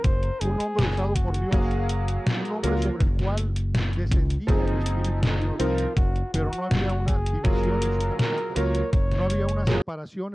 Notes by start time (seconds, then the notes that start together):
0.04 F#1 C5, kick, closed hi-hat
0.23 closed hi-hat
0.40 F#1 G#4, closed hi-hat
0.60 closed hi-hat
0.79 F#1, snare, closed hi-hat
0.97 closed hi-hat
1.15 F#4, kick, closed hi-hat
1.34 closed hi-hat
1.51 F#1 F#3 A#3 G#4 F5, kick, closed hi-hat
1.71 closed hi-hat
1.89 closed hi-hat
2.08 closed hi-hat
2.27 snare, closed hi-hat
2.45 closed hi-hat
2.63 C#2 F#3 A#3 F4 A#4, closed hi-hat
2.82 closed hi-hat
3.00 F#1, kick, closed hi-hat
3.19 snare, closed hi-hat
3.38 closed hi-hat
3.56 closed hi-hat
3.75 snare, closed hi-hat
3.93 closed hi-hat
4.12 C#2, kick, closed hi-hat
4.30 closed hi-hat
4.47 F#1 F3 C4 D#4 G#4, kick, closed hi-hat
4.68 closed hi-hat
4.86 closed hi-hat
5.05 closed hi-hat
5.22 D#4, snare, closed hi-hat
5.42 closed hi-hat
5.59 C2 F3 C4 D#4 F4 A#4, closed hi-hat
5.78 closed hi-hat
5.96 F#1 F#4, kick, closed hi-hat
6.16 closed hi-hat
6.33 F#1 F#4, closed hi-hat
6.52 muted fingered electric bass stroke, closed hi-hat
6.71 F#1, snare, closed hi-hat
6.89 closed hi-hat
7.07 G#4, kick, closed hi-hat
7.26 closed hi-hat
7.44 F#1 F#3 A#3 F4 G#4 A#4, kick, closed hi-hat
7.63 closed hi-hat
7.82 closed hi-hat
8.01 closed hi-hat
8.18 A#4, snare, closed hi-hat
8.38 closed hi-hat
8.55 C#2 F#3 A#3 F4 A#4 C#5, closed hi-hat
8.75 closed hi-hat
8.92 F#1 C#5, kick, closed hi-hat
9.11 snare, closed hi-hat
9.30 closed hi-hat
9.49 closed hi-hat
9.67 F#3 A#3 F4 G#4, snare, closed hi-hat